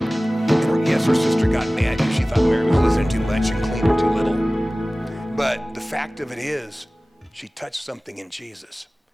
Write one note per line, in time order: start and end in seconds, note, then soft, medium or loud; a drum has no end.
0.00 0.43 E3 medium
0.00 2.69 A3 medium
0.00 0.44 B3 medium
0.00 0.45 B4 medium
0.00 2.69 E5 medium
0.00 2.70 F#5 medium
0.00 2.69 B5 medium
0.11 open hi-hat medium
0.48 1.00 E3 medium
0.48 1.01 B3 medium
0.48 1.02 A4 medium
0.48 snare loud
0.48 open hi-hat medium
0.86 snare medium
0.86 open hi-hat medium
1.04 2.31 E3 medium
1.04 2.32 B3 medium
1.04 snare soft
1.09 2.34 A4 medium
1.23 open hi-hat medium
1.43 kick medium
1.61 open hi-hat medium
1.80 kick medium
1.98 snare loud
1.98 open hi-hat medium
2.18 kick medium
2.35 2.69 E3 medium
2.35 2.71 A3 medium
2.35 2.73 B3 medium
2.35 3.11 A4 medium
2.35 kick medium
2.35 open hi-hat medium
2.70 2.93 E3 medium
2.70 2.94 A3 medium
2.70 6.23 A3 medium
2.70 6.23 E4 medium
2.70 6.23 B4 medium
2.70 6.23 F#5 medium
2.70 6.23 G#5 medium
2.70 kick loud
2.70 impact medium
2.75 2.96 B3 medium
2.75 2.97 G#4 medium
3.83 7.18 E3 medium
3.83 7.19 A3 medium
3.83 kick loud
3.87 7.20 B3 medium
3.87 7.21 G#4 medium